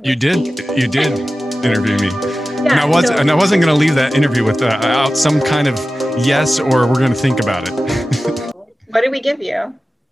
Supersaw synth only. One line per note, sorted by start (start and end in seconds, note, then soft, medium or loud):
0.33 0.66 B3 medium
0.33 0.66 D4 medium
0.33 0.66 G4 medium
0.33 0.66 B4 medium
0.33 0.66 D5 medium
0.69 0.83 B3 medium
0.69 0.83 D4 medium
0.69 0.83 G4 medium
0.69 0.83 B4 medium
0.69 0.83 D5 medium
1.04 1.60 B3 medium
1.04 1.60 D4 medium
1.04 1.60 G4 medium
1.04 1.60 B4 medium
1.04 1.60 D5 loud
1.63 1.77 B3 medium
1.63 1.77 D4 medium
1.63 1.77 G4 medium
1.63 1.77 B4 medium
1.63 1.77 E5 loud
2.22 2.55 B3 medium
2.22 2.55 D4 medium
2.22 2.55 G4 medium
2.22 2.55 B4 medium
2.22 2.55 D5 loud
2.58 2.72 B3 medium
2.58 2.72 D4 medium
2.58 2.72 G4 medium
2.58 2.72 B4 medium
2.58 2.72 D5 medium
2.93 3.49 B3 medium
2.93 3.49 D4 medium
2.93 3.49 G4 medium
2.93 3.50 B4 medium
2.93 3.49 D5 loud
3.52 3.66 B3 medium
3.52 3.66 D4 medium
3.52 3.66 G4 medium
3.52 3.66 B4 medium
3.52 3.66 E5 medium
4.11 4.44 C4 medium
4.11 4.44 D#4 medium
4.11 4.44 G4 medium
4.11 4.44 C5 medium
4.11 4.44 D#5 medium
4.47 4.61 C4 medium
4.47 4.61 D#4 medium
4.47 4.61 G4 medium
4.47 4.61 C5 medium
4.47 4.61 D#5 medium
4.82 5.38 C4 medium
4.82 5.38 D#4 medium
4.82 5.38 G4 medium
4.82 5.38 C5 medium
4.82 5.38 D#5 loud
5.41 5.55 C4 medium
5.41 5.55 D#4 medium
5.41 5.55 G4 medium
5.41 5.55 C5 medium
5.41 5.55 G5 medium
6.00 6.33 C4 medium
6.00 6.33 D#4 medium
6.00 6.33 G4 medium
6.00 6.33 C5 medium
6.00 6.33 D#5 medium
6.36 6.50 C4 medium
6.36 6.50 D#4 medium
6.36 6.50 G4 medium
6.36 6.50 C5 medium
6.36 6.50 D#5 medium
6.71 7.27 C4 medium
6.71 7.27 D#4 medium
6.71 7.27 G4 medium
6.71 7.27 C5 medium
6.71 7.27 D#5 loud
7.30 7.75 C4 medium
7.30 7.75 D#4 medium
7.30 7.75 G4 medium
7.30 7.75 C5 medium
7.30 7.75 G5 medium
7.77 7.86 C4 medium
7.77 7.86 D#4 medium
7.77 7.86 G4 medium
7.77 7.86 C5 medium
7.77 7.86 G5 medium
7.89 8.22 A#3 medium
7.89 8.22 D4 medium
7.89 8.22 F4 medium
7.89 8.22 A#4 medium
7.89 8.22 D5 medium
8.25 8.39 A#3 medium
8.25 8.39 D4 medium
8.25 8.39 F4 medium
8.25 8.39 A#4 medium
8.25 8.39 D5 loud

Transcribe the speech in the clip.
You did. You did interview me. Yeah, and I was, so, and I wasn't going to leave that interview with uh, out some kind of yes or we're going to think about it. what did we give you?